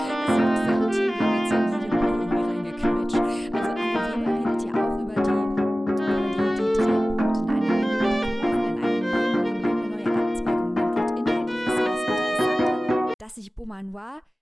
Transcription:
0.07 0.40 D4 loud
0.28 0.34 A3 medium
0.28 0.34 C4 medium
0.28 0.35 F4 medium
0.37 0.56 A3 medium
0.37 0.57 C4 medium
0.37 0.79 D#4 medium
0.37 0.57 F4 medium
0.68 0.99 A3 medium
0.68 0.99 C4 medium
0.68 1.00 F4 medium
0.80 0.89 A4 medium
0.91 1.11 G4 medium
1.10 1.52 F4 loud
1.20 1.38 A3 medium
1.20 1.38 C4 medium
1.20 1.39 D#4 medium
1.51 1.71 A3 medium
1.51 1.71 C4 medium
1.51 1.71 D#4 medium
1.51 1.72 F4 medium
1.72 1.78 D4 medium
1.79 1.86 D4 medium
1.88 1.98 A#3 medium
1.88 1.94 D4 medium
1.92 1.98 D4 medium
1.92 2.02 D4 medium
1.92 1.98 F4 medium
2.02 2.20 A#3 medium
2.02 2.20 D4 medium
2.02 2.10 D4 medium
2.02 2.21 F4 medium
2.12 2.17 D4 soft
2.18 2.24 D4 medium
2.27 2.32 D4 soft
2.31 2.62 A#3 medium
2.31 2.62 D4 medium
2.31 2.63 F4 medium
2.36 2.40 D4 medium
2.41 2.46 D4 medium
2.48 2.53 D4 soft
2.56 2.61 D4 medium
2.64 2.69 D4 medium
2.71 2.76 D4 medium
2.78 2.84 D4 medium
2.84 3.01 A#3 medium
2.84 3.02 D4 medium
2.84 3.02 F4 medium
3.14 3.34 A#3 medium
3.14 3.34 D4 medium
3.14 3.35 F4 loud
3.54 3.60 A#3 medium
3.54 3.60 D#4 medium
3.54 3.65 D#4 medium
3.54 3.60 G4 medium
3.63 3.82 A#3 medium
3.63 3.82 D#4 medium
3.63 3.83 G4 medium
3.77 3.97 F4 medium
3.94 4.13 A#3 medium
3.94 4.17 D#4 medium
3.94 4.13 D#4 medium
3.94 4.13 A#4 medium
4.16 4.56 A#3 medium
4.26 4.38 A#3 medium
4.26 4.38 D#4 medium
4.26 4.38 G4 medium
4.45 4.64 A#3 medium
4.45 4.64 D#4 medium
4.45 4.65 F4 medium
4.74 4.95 A#3 medium
4.74 4.96 D#4 medium
4.74 4.96 G4 medium
5.16 5.23 G#3 medium
5.16 5.23 C#4 medium
5.16 5.24 F#4 medium
5.27 5.46 G#3 medium
5.27 5.46 C#4 medium
5.27 5.46 F#4 medium
5.57 5.76 G#3 medium
5.57 5.76 C#4 medium
5.57 5.76 F#4 medium
5.87 6.00 G#3 medium
5.87 6.00 C#4 medium
5.87 6.01 F#4 medium
6.00 6.19 D#4 medium
6.07 6.26 G#3 medium
6.07 6.27 C#4 medium
6.07 6.27 F#4 medium
6.17 6.40 F4 medium
6.38 6.59 G#3 medium
6.38 6.59 C#4 medium
6.38 6.59 F#4 medium
6.38 6.61 F#4 medium
6.59 7.00 A4 loud
6.79 6.85 A3 medium
6.79 6.86 C4 medium
6.79 6.86 F4 medium
6.88 7.07 A3 medium
6.88 7.07 C4 medium
6.88 7.08 F4 medium
7.19 7.38 A3 medium
7.19 7.38 C4 medium
7.19 7.39 D#4 medium
7.49 7.62 A3 medium
7.49 7.62 C4 medium
7.49 7.63 D4 medium
7.62 7.84 A#4 medium
7.69 7.88 A3 medium
7.69 7.89 C4 medium
7.69 7.89 F4 medium
7.83 8.05 C5 loud
8.00 8.21 A3 medium
8.00 8.22 C4 medium
8.00 8.22 G4 medium
8.00 8.24 D5 loud
8.23 8.63 A#4 medium
8.42 8.49 A#3 medium
8.42 8.49 D4 medium
8.42 8.49 F4 medium
8.52 8.71 A#3 medium
8.52 8.71 D4 medium
8.52 8.72 F4 medium
8.83 9.01 A#3 medium
8.83 9.02 D4 medium
8.83 9.02 F4 medium
8.83 9.02 A#4 medium
9.04 9.42 C5 medium
9.13 9.26 A#3 medium
9.13 9.26 D4 medium
9.13 9.26 F4 medium
9.34 9.52 A#3 medium
9.34 9.53 D4 medium
9.34 9.53 F4 medium
9.45 9.52 A#4 medium
9.53 9.59 A#4 medium
9.61 9.84 A#3 medium
9.61 9.85 D4 medium
9.61 9.67 A#4 soft
9.65 9.85 F4 medium
9.65 9.74 A#4 soft
9.76 9.82 A#4 medium
9.82 9.89 A#4 soft
9.91 9.97 A#4 soft
9.98 10.04 A#4 soft
10.04 10.12 A#3 medium
10.04 10.12 D#4 medium
10.04 10.12 F4 medium
10.04 10.09 A#4 soft
10.10 10.18 A#4 soft
10.16 10.34 A#3 medium
10.16 10.34 D#4 medium
10.16 10.34 F4 medium
10.16 10.25 A#4 medium
10.26 10.33 A#4 soft
10.46 10.64 A#3 medium
10.46 10.65 D#4 medium
10.46 10.65 F4 medium
10.76 10.88 A#3 medium
10.76 10.89 D#4 medium
10.76 10.89 F4 medium
10.96 11.15 A#3 medium
10.96 11.15 D#4 medium
10.96 11.15 G#4 medium
11.26 11.47 A#3 medium
11.26 11.47 D#4 medium
11.26 11.47 F4 medium
11.26 11.36 A#4 loud
11.48 11.88 B4 loud
11.67 11.73 B3 medium
11.67 11.74 D#4 medium
11.67 11.74 F#4 medium
11.76 11.95 B3 medium
11.76 11.96 D#4 medium
11.76 11.96 F#4 medium
11.86 12.89 D#5 loud
12.08 12.26 B3 medium
12.08 12.27 D#4 medium
12.08 12.27 G#4 medium
12.39 12.51 B3 medium
12.39 12.51 D#4 medium
12.39 12.52 F#4 loud
12.59 12.77 B3 loud
12.59 12.77 D#4 medium
12.59 12.78 F4 medium
12.88 13.09 B3 medium
12.88 13.09 D#4 medium
12.88 13.10 F#4 loud
13.08 13.14 A#4 loud

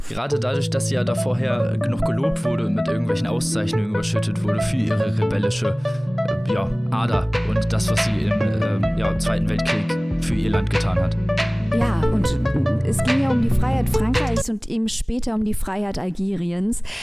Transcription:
0.32 0.73 A2 medium
0.32 0.48 A4 medium
0.53 1.60 E3 medium
0.53 0.70 B4 medium
0.75 1.16 A2 medium
0.75 1.05 C#5 medium
0.96 2.02 F#3 loud
1.07 1.15 D5 medium
1.17 1.59 A2 medium
1.17 1.48 E5 medium
1.39 2.02 A3 medium
1.50 1.58 D5 medium
1.60 2.02 A2 medium
1.60 1.76 C#5 medium
1.81 2.02 C#4 medium
1.81 1.97 D5 medium
2.02 2.44 E3 medium
2.02 2.19 E5 loud
2.23 3.30 G#3 medium
2.23 2.40 C#5 medium
2.45 2.86 E3 medium
2.45 2.76 D5 medium
2.66 3.73 B3 medium
2.78 2.85 E5 medium
2.88 3.29 E3 medium
2.88 3.04 D5 medium
3.08 3.72 D4 medium
3.08 3.69 B4 medium
3.30 3.73 E3 medium
3.51 3.73 E4 medium
3.73 4.14 A2 medium
3.73 3.89 A4 medium
3.94 5.00 E3 medium
3.94 4.10 B4 medium
4.15 4.56 A2 medium
4.15 4.46 C#5 medium
4.36 5.43 F#3 medium
4.48 4.55 D5 medium
4.57 4.99 A2 medium
4.57 4.88 E5 medium
4.79 5.43 A3 medium
4.90 4.98 D5 medium
5.00 5.43 A2 medium
5.00 5.16 C#5 medium
5.22 5.43 C#4 medium
5.22 5.38 A4 medium
5.43 5.84 B2 medium
5.43 5.59 B4 medium
5.64 6.71 D3 medium
5.64 5.81 C#5 medium
5.85 6.27 B2 medium
5.85 6.16 D5 medium
6.07 7.13 F#3 medium
6.18 6.26 E5 medium
6.28 6.69 B2 medium
6.28 6.44 D5 medium
6.49 7.13 A3 medium
6.49 7.09 B4 medium
6.71 7.13 B2 medium
6.92 7.13 B3 medium
7.13 7.33 A1 loud
7.13 7.54 A2 medium
7.13 7.29 A4 medium
7.34 8.37 A1 loud
7.34 8.41 E3 medium
7.34 7.51 B4 medium
7.34 clap medium
7.56 7.97 A2 medium
7.56 7.86 C#5 medium
7.77 8.83 F#3 loud
7.88 7.96 D5 medium
7.98 8.39 A2 medium
7.98 8.29 E5 medium
7.98 clap loud
8.19 8.83 A3 medium
8.31 8.38 D5 medium
8.41 8.83 A2 medium
8.41 8.82 A2 loud
8.41 8.57 C#5 medium
8.62 8.83 C#4 medium
8.62 8.78 D5 medium
8.83 9.04 E1 loud
8.83 9.25 E3 medium
8.83 8.99 E5 loud
9.04 9.15 E1 loud
9.04 10.11 G#3 medium
9.04 9.21 C#5 medium
9.16 9.66 E1 loud
9.26 9.67 E3 medium
9.26 9.57 D5 medium
9.47 10.53 B3 medium
9.59 9.66 E5 medium
9.68 10.10 E3 medium
9.68 9.85 D5 medium
9.68 clap loud
9.89 10.53 D4 medium
9.89 10.50 B4 medium
10.11 10.31 E1 loud
10.11 10.53 E3 medium
10.32 10.53 E1 loud
10.32 10.53 E4 medium
10.53 10.74 A1 loud
10.53 10.95 A2 medium
10.53 10.70 A4 medium
10.75 11.77 A1 loud
10.75 11.81 E3 medium
10.75 10.91 B4 medium
10.75 clap loud
10.96 11.37 A2 medium
10.96 11.27 C#5 medium
11.17 12.24 F#3 medium
11.29 11.36 D5 medium
11.38 11.80 A2 medium
11.38 11.69 E5 medium
11.38 clap loud
11.60 12.24 A3 medium
11.71 11.79 D5 medium
11.81 12.22 A1 loud
11.81 12.24 A2 medium
11.81 11.97 C#5 medium
12.02 12.24 C#4 medium
12.02 12.19 A4 medium
12.24 12.44 B1 loud
12.24 12.65 B2 medium
12.24 12.40 B4 medium
12.45 12.56 B1 loud
12.45 13.51 D3 medium
12.45 12.62 C#5 medium
12.56 13.48 F#2 loud
12.66 13.08 B2 medium
12.66 12.97 D5 medium
12.88 13.94 F#3 medium
12.99 13.07 E5 medium
13.09 13.50 B2 medium
13.09 13.25 D5 medium
13.09 clap loud
13.30 13.94 A3 medium
13.30 13.90 B4 medium
13.51 13.72 B1 loud
13.51 13.94 B2 medium
13.73 13.93 B1 loud
13.73 13.94 B3 medium
13.94 14.14 A1 loud
13.94 14.35 A2 medium
13.94 14.10 A4 medium
13.94 closed hi-hat loud
14.15 14.42 A1 loud
14.15 14.42 E3 medium
14.15 14.31 B4 medium
14.15 clap medium
14.15 closed hi-hat medium
14.27 closed hi-hat medium
14.36 14.42 A2 medium
14.36 14.42 C#5 medium
14.36 closed hi-hat medium

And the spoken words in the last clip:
Gerade dadurch, dass sie ja da vorher noch gelobt wurde und mit irgendwelchen Auszeichnungen überschüttet wurde für ihre rebellische äh, ja, Ader und das, was sie im ähm, ja, Zweiten Weltkrieg für ihr Land getan hat. Ja, und es ging ja um die Freiheit Frankreichs und eben später um die Freiheit Algeriens.